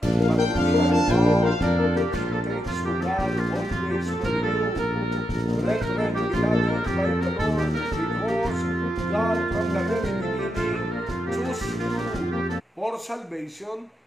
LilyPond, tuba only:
\new Staff \with { instrumentName = "Tuba" } { \clef bass \time 6/8 \key bes \major \tempo 4. = 114 bes,,4. f,4. | bes,,4. f,4. | bes,,4. f,4. | bes,,4. f,4. |
bes,,4. bes,,4. | bes,,4. bes,,4. | bes,,4. f,4. | ees,4. bes,,4. |
f,4. f,4. | f,4. c,4. | bes,,4. f,4. | bes,,4. f,4. | }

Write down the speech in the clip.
But we are bound to give thanks to God always for you, brethren beloved by the Lord, because God from the very beginning chose you for salvation